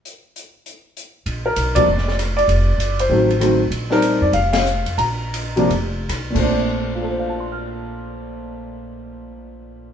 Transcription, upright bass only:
X:1
M:4/4
L:1/8
Q:"Swing" 1/4=190
K:Bb
V:1 name="Upright bass" clef=bass
z8 | B,,,2 _C,,2 F,,,4 | F,,,2 _G,,,2 A,,,4 | B,,,3 F,, F,,,3 F,, |
B,,,4 F,,,2 _C,, B,,,- | B,,,8- | B,,,8 |]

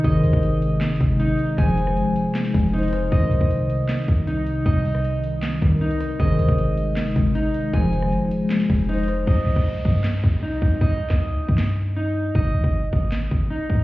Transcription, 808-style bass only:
X:1
M:4/4
L:1/16
Q:1/4=156
K:Cm
V:1 name="808-style bass" clef=bass
A,,,2 C,, A,,,4- A,,, G,,,2 A,,,4 z2 | F,,,4 G,,, F,,, z4 F,,,6 | C,,2 C,, C,,4 z3 C,,6 | C,,8- C,,2 C,,4 z2 |
A,,,2 C,, A,,,4- A,,, G,,,2 A,,,4 z2 | F,,,4 G,,, F,,, z4 F,,,6 | C,,2 C,, C,,3 G,,4 C,,4 C,,2 | C,,3 C,,2 D,, C,, G,,8- G,, |
A,,,2 C,, A,,,2 G,,, A,,,4 A,,,2 z2 A,,2 |]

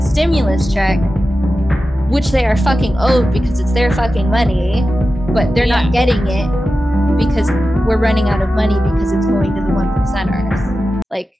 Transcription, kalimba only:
X:1
M:4/4
L:1/16
Q:1/4=109
K:Clyd
V:1 name="Kalimba" clef=bass
D,2 E, z G, z C2 G, z E, z D,2 E,2 | ^D,2 F, z B, z ^D2 B, z F, z D,2 F,2 | ^D,2 F, z B, z ^D2 B, z D, B F, D, D B | E,2 G, z B, z C2 B, z G, z E,2 G,2 |
E,2 G, z A, z C2 A, z G, z E,2 G,2 |]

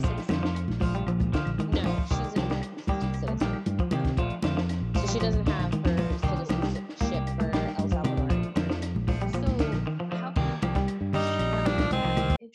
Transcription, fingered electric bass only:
X:1
M:4/4
L:1/16
Q:1/4=116
K:Cdor
V:1 name="Fingered electric bass" clef=bass
B,,, z F,,3 B,,,3 B,,,2 z B,,, z F,, B,,, z | C,, z C,,2 z3 C,,3 B,,, z G,, z C,2 | B,,, z F,,3 B,,,3 B,,,2 z B,,, z F,, B,,, z | C,, z C,,2 z3 C,,3 B,,, z G,, z C,2 |
B,,, z F,,3 B,,,3 B,,,2 z B,,, z4 | C,, z C,,2 z G,,3 B,,,4 C,, C,,2 E,, |]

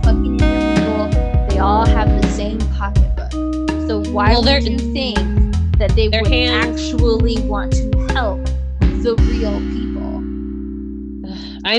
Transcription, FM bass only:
X:1
M:4/4
L:1/16
Q:"Swing 16ths" 1/4=82
K:B
V:1 name="FM bass" clef=bass
B,,,4 D,,4 C,,4 A,,,2 =C,,2 | B,,,4 D,,4 C,,3 B,,, B,,,2 E,,2 | D,,4 C,,4 G,,,3 ^B,,, B,,,2 B,,,2 | B,,, z B,,,12- B,,,2 |]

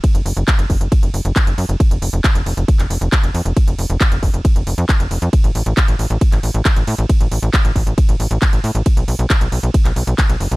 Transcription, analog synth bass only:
X:1
M:4/4
L:1/16
Q:1/4=136
K:Bdor
V:1 name="Analog synth bass" clef=bass
z F,,, F,,, F,,, z F,,, F,,, F,,, z F,,, F,,, F,,, z F,,, F,, F,,, | z ^E,,, E,,, E,,, z E,,, E,,, E,,, z E,,, E,,, E,,, z E,,, ^E,, E,,, | z ^E,,, E,,, E,,, z E,,, E,,, E,,, z E,,, E,,, ^E,, z E,,, E,,, E,, | z A,,, A,,, A,,, z A,,, A,,, A,,, z A,,, A,,, A,,, z A,,, A,, A,,, |
z A,,, A,,, A,,, z A,,, A,,, A,,, z A,,, A,,, A,,, z A,,, A,, A,,, | z B,,, B,,, B,,, z B,,, B,,, B,,, z B,,, B,,, B,,, z B,,, F,,, B,,, |]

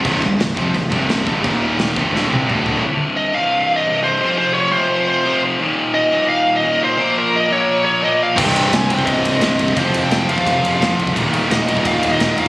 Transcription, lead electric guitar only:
X:1
M:4/4
L:1/16
Q:1/4=173
K:Cm
V:1 name="Lead electric guitar"
z16 | z16 | z4 e2 f4- f e3 c2- | c2 c2 _d2 c4 c4 z2 |
z4 e4 f3 e3 c2- | c2 B2 e2 _d4 d2 e2 f2 | g4 a2 g2 e4 e4 | c3 g3 f8 z2 |
z4 e4 f3 e3 f2 |]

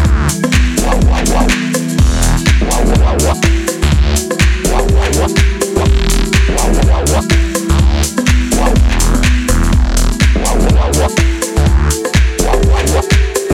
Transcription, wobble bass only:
X:1
M:4/4
L:1/16
Q:"Swing 16ths" 1/4=124
K:Em
V:1 name="Wobble bass" clef=bass
z6 E,,,2 E,,,2 E,,,2 z4 | z4 z E,,,3 D,,3 z4 z | z6 E,,,2 D,,3 z4 E,, | z4 z E,,,3 D,,3 z4 z |
z6 E,,,2 z8 | z4 z E,,,3 D,,3 z4 z | z6 E,,,2 D,,3 z4 z |]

